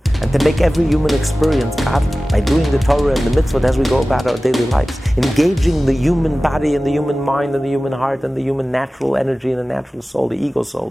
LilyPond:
<<
  \new Staff \with { instrumentName = "Analog synth pad" } { \time 4/4 \key f \phrygian \tempo 4 = 174 << { <aes' c'' f''>1~ | <aes' c'' f''>1 | <ges' bes' ges''>1 | r1 |
<ees' aes' c'' f''>1~ | <ees' aes' c'' f''>1 | } \\ { ees'1~ | ees'1~ | ees'1 | r1 |
r1 | r1 | } >> }
  \new Staff \with { instrumentName = "Detuned saw bass" } { \clef bass \time 4/4 \key f \phrygian f,,4. f,,4. aes,,4~ | aes,,8 r8 f,,4. c,4. | ees,,4. ees,,4. ges,,4 | r1 |
f,,2. r4 | r1 | }
  \new DrumStaff \with { instrumentName = "Drums" } \drummode { \time 4/4 <hh bd>16 sn16 hh8 <hh sn>8 <hh bd>8 hh8 <hh bd>8 <hh sn>8 hh8 | hh16 sn16 hh8 <hh sn>8 <hho bd>8 hh8 <hh bd>8 <hh sn>16 sn16 <hh sn>8 | <hh bd>16 sn16 hh8 <hh sn>8 <hh bd>8 hh8 <hh bd>8 <hh sn>8 hh8 | hh16 sn16 hh16 hh16 <hh sn>8 <hho bd>8 <hh sn>8 <hh bd>8 <hh sn>16 <hh sn>16 <hh sn>8 |
<cymc bd>4 r4 r4 r4 | r4 r4 r4 r4 | }
>>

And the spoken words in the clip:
and to make every human experience godly by doing the Torah and the mitzvot as we go about our daily lives, engaging the human body and the human mind and the human heart and the human natural energy and the natural soul, the ego soul,